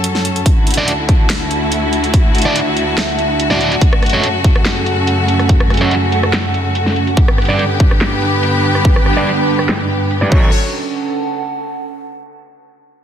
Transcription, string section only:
0.00 0.43 F#2 medium
0.00 0.43 F#3 medium
0.00 0.43 C#4 medium
0.00 0.43 A4 medium
0.46 3.78 D2 medium
0.46 3.78 D3 medium
0.46 3.78 E4 medium
0.46 7.13 F#4 medium
3.82 7.14 F#2 medium
3.82 7.14 C#3 medium
3.82 7.14 A3 medium
7.17 10.29 G2 medium
7.17 10.29 D3 medium
7.17 10.29 B3 medium
7.17 10.29 G4 medium
10.32 10.51 F#3 medium
10.32 10.51 F#4 medium
10.32 10.51 A4 medium
10.32 10.51 C#5 medium

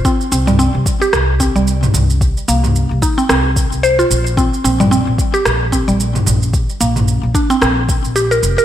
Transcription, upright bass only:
0.32 0.68 C2 medium
0.75 0.83 C2 medium
1.13 1.49 C2 medium
1.56 1.89 C2 medium
1.94 2.30 C2 medium
2.49 2.84 C2 medium
2.91 2.99 C2 medium
3.30 3.65 C2 medium
3.72 4.05 C2 medium
4.10 4.46 A#1 medium
4.64 5.00 A#1 medium
5.07 5.15 A#1 medium
5.45 5.81 A#1 medium
5.88 6.22 A#1 medium
6.27 6.62 A#1 medium
6.81 7.17 A#1 medium
7.23 7.32 A#1 medium
7.62 7.98 A#1 medium
8.04 8.38 A#1 medium
8.43 8.54 F1 medium

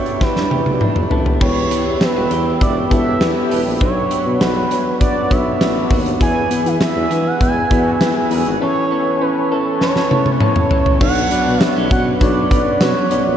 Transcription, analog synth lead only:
0.00 0.23 C#5 medium
0.22 1.11 B4 medium
1.42 2.05 C#5 loud
2.03 2.62 B4 medium
2.63 2.76 D5 medium
2.93 3.48 E5 loud
3.82 4.42 C#5 loud
4.41 5.00 B4 loud
5.00 5.33 D5 loud
5.32 5.91 E5 loud
6.22 6.69 G#5 loud
6.67 6.82 E5 medium
6.82 7.29 E5 loud
7.27 7.42 F#5 medium
7.42 8.28 G#5 loud
8.62 9.23 C#5 loud
9.22 9.53 B4 loud
9.52 9.82 A4 medium
9.82 10.38 C#5 loud
10.43 10.98 C#5 loud
11.02 11.63 F#5 loud
11.63 11.88 E5 loud
11.92 12.05 F#5 medium
12.22 12.82 D5 loud
12.81 13.37 C#5 loud

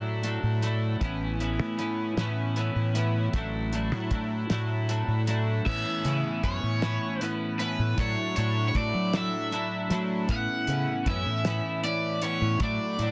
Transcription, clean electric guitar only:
0.00 0.22 A2 medium
0.00 0.22 F#3 medium
0.00 0.24 A3 medium
0.00 0.23 D4 medium
0.00 0.25 E4 medium
0.23 0.61 A2 medium
0.23 0.61 F#3 medium
0.23 0.62 A3 medium
0.23 0.62 D4 medium
0.23 0.64 E4 medium
0.61 0.99 A2 medium
0.61 0.99 F#3 medium
0.61 1.01 A3 medium
0.61 0.99 D4 medium
0.61 1.02 E4 medium
1.00 1.39 A2 medium
1.00 1.40 E3 medium
1.00 1.39 B3 medium
1.00 1.40 C#4 medium
1.00 1.41 E4 loud
1.39 1.77 A2 medium
1.39 1.78 E3 medium
1.39 1.78 B3 medium
1.39 1.78 C#4 medium
1.39 1.79 E4 medium
1.77 2.17 A2 medium
1.77 2.17 E3 medium
1.77 2.17 B3 medium
1.77 2.17 C#4 medium
1.77 2.19 E4 medium
2.17 2.56 A2 medium
2.17 2.56 E3 medium
2.17 2.56 B3 medium
2.17 2.56 C#4 medium
2.17 2.58 E4 medium
2.56 2.94 A2 medium
2.56 2.94 E3 medium
2.56 2.95 B3 medium
2.56 2.95 C#4 medium
2.56 2.96 E4 medium
2.94 3.33 A2 medium
2.94 3.34 E3 medium
2.94 3.32 B3 medium
2.94 3.32 C#4 medium
2.94 3.36 E4 medium
3.34 3.71 A2 medium
3.34 3.72 F#3 medium
3.34 3.72 A3 medium
3.34 3.73 D4 medium
3.34 3.74 E4 medium
3.73 4.09 A2 medium
3.73 4.10 F#3 medium
3.73 4.11 A3 medium
3.73 4.11 D4 medium
3.73 4.12 E4 medium
4.11 4.48 A2 medium
4.11 4.49 F#3 medium
4.11 4.50 A3 medium
4.11 4.50 D4 medium
4.11 4.51 E4 medium
4.50 4.87 A2 medium
4.50 4.87 F#3 medium
4.50 4.88 A3 medium
4.50 4.88 D4 medium
4.50 4.89 E4 medium
4.88 5.25 A2 medium
4.88 5.26 F#3 medium
4.88 5.27 A3 medium
4.88 5.27 D4 medium
4.88 5.28 E4 medium
5.27 5.63 A2 medium
5.27 5.63 F#3 medium
5.27 5.64 A3 medium
5.27 5.64 D4 medium
5.27 5.64 E4 medium
5.65 6.03 A2 medium
5.65 6.04 E3 medium
5.65 6.04 B3 medium
5.65 6.04 C#4 loud
5.65 6.06 E4 medium
6.04 6.42 A2 medium
6.04 6.43 E3 medium
6.04 6.43 B3 medium
6.04 6.44 C#4 medium
6.04 6.45 E4 medium
6.43 6.81 A2 medium
6.43 6.82 E3 medium
6.43 6.81 B3 medium
6.43 6.83 C#4 medium
6.43 6.83 E4 medium
6.81 7.20 A2 medium
6.81 7.21 E3 medium
6.81 7.21 B3 medium
6.81 7.21 C#4 medium
6.81 7.23 E4 medium
7.20 7.58 A2 medium
7.20 7.59 E3 medium
7.20 7.59 B3 medium
7.20 7.59 C#4 medium
7.20 7.60 E4 medium
7.59 7.97 A2 medium
7.59 7.98 E3 medium
7.59 7.96 B3 medium
7.59 7.96 C#4 medium
7.59 7.99 E4 medium
7.97 8.35 A2 medium
7.97 8.35 F#3 medium
7.97 8.36 A3 medium
7.97 8.36 D4 loud
7.97 8.38 E4 medium
8.36 8.73 A2 medium
8.36 8.73 F#3 medium
8.36 8.75 A3 medium
8.36 8.74 D4 medium
8.36 8.76 E4 medium
8.74 9.13 A2 medium
8.74 9.13 F#3 medium
8.74 9.14 A3 medium
8.74 9.14 D4 medium
8.74 9.15 E4 medium
9.13 9.51 A2 medium
9.13 9.51 F#3 medium
9.13 9.53 A3 medium
9.13 9.52 D4 medium
9.13 9.53 E4 medium
9.52 9.90 A2 medium
9.52 9.90 F#3 medium
9.52 9.91 A3 medium
9.52 9.91 D4 medium
9.52 9.92 E4 loud
9.90 10.29 A2 medium
9.90 10.27 F#3 medium
9.90 10.30 A3 medium
9.90 10.28 D4 medium
9.90 10.31 E4 medium
10.30 10.68 E3 loud
10.30 10.68 B3 loud
10.30 10.69 C#4 loud
10.30 10.70 E4 loud
10.68 11.06 A2 medium
10.68 11.07 E3 medium
10.68 11.06 B3 medium
10.68 11.07 C#4 medium
10.68 11.08 E4 medium
11.06 11.44 A2 medium
11.06 11.45 E3 medium
11.06 11.44 B3 medium
11.06 11.45 C#4 medium
11.06 11.47 E4 medium
11.45 11.83 A2 medium
11.45 11.84 E3 medium
11.45 11.83 B3 medium
11.45 11.83 C#4 medium
11.45 11.85 E4 medium
11.83 12.21 A2 medium
11.83 12.22 E3 medium
11.83 12.21 B3 medium
11.83 12.22 C#4 loud
11.83 12.23 E4 medium
12.21 12.59 A2 medium
12.21 12.60 E3 medium
12.21 12.58 B3 medium
12.21 12.59 C#4 medium
12.21 12.62 E4 medium
12.60 12.98 A2 medium
12.60 12.98 F#3 loud
12.60 12.99 A3 loud
12.60 12.99 D4 loud
12.60 13.01 E4 medium
12.99 13.12 A2 medium
12.99 13.12 F#3 medium
12.99 13.12 A3 medium
12.99 13.12 D4 medium
12.99 13.12 E4 medium

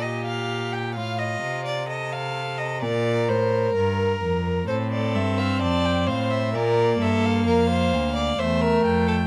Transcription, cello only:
0.00 0.98 A#2 medium
0.96 1.43 A2 medium
1.43 2.84 C3 medium
2.82 3.30 A#2 medium
3.29 3.75 A2 medium
3.75 4.20 G2 medium
4.22 4.67 F2 medium
4.68 5.16 A2 medium
5.15 5.63 G2 medium
5.61 6.09 F2 medium
6.08 6.55 A2 medium
6.54 6.99 A#2 medium
7.00 7.47 G2 medium
7.46 7.94 F2 medium
7.93 8.38 D2 medium
8.39 8.84 E2 medium
8.85 9.27 F2 medium

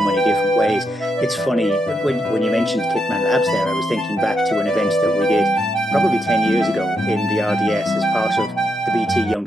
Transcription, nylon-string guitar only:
0.00 0.63 E3 medium
0.00 0.26 D4 medium
0.00 0.26 G4 medium
0.00 0.26 B4 medium
0.30 0.78 D4 medium
0.30 0.78 G4 medium
0.30 0.78 B4 medium
0.66 1.33 B2 medium
0.85 1.32 D4 medium
0.85 1.32 G4 medium
0.85 1.32 B4 medium
1.36 2.03 E3 medium
1.36 1.83 D4 medium
1.36 1.84 G4 medium
1.36 1.84 B4 medium
1.86 2.17 D4 medium
1.86 2.17 G4 medium
1.86 2.18 B4 medium
2.07 2.73 B2 medium
2.24 2.54 D4 medium
2.24 2.54 G4 medium
2.24 2.54 B4 medium
2.57 3.05 C4 medium
2.57 3.05 G4 medium
2.57 3.05 B4 medium
2.76 3.43 E3 medium
3.10 3.58 C4 medium
3.10 3.58 G4 medium
3.10 3.58 B4 medium
3.46 4.13 E3 medium
3.64 4.11 C4 medium
3.64 4.11 G4 medium
4.16 4.83 E3 medium
4.16 4.49 C4 medium
4.16 4.50 G4 medium
4.16 4.50 B4 medium
4.67 4.97 C4 medium
4.67 4.97 G4 medium
4.67 4.98 B4 medium
4.86 5.53 E3 medium
5.05 5.34 C4 medium
5.05 5.34 G4 medium
5.05 5.34 B4 medium
5.36 5.84 G3 medium
5.36 5.85 C4 medium
5.36 5.85 E4 medium
5.57 6.23 A2 medium
5.90 6.38 G3 medium
5.90 6.38 C4 medium
5.90 6.38 E4 medium
6.26 6.93 E3 medium
6.45 6.91 G3 medium
6.45 6.92 C4 medium
6.45 6.92 E4 medium
6.96 7.63 A2 medium
6.96 7.43 G3 medium
6.96 7.43 C4 medium
6.96 7.44 E4 medium
7.46 7.77 G3 medium
7.46 7.77 C4 medium
7.46 7.78 E4 medium
7.66 8.33 E3 medium
7.85 8.14 G3 medium
7.85 8.14 C4 medium
7.85 8.14 E4 medium
8.16 8.65 F#3 medium
8.16 8.65 A3 medium
8.16 8.65 E4 medium
8.36 9.03 B2 medium
8.87 9.34 F#3 medium
8.87 9.34 A3 medium
8.87 9.34 E4 medium
9.07 9.34 F#2 medium

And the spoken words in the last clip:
many different ways. It's funny when, when you mentioned Kitman Labs there, I was thinking back to an event that we did probably 10 years ago in the RDS as part of the BT Young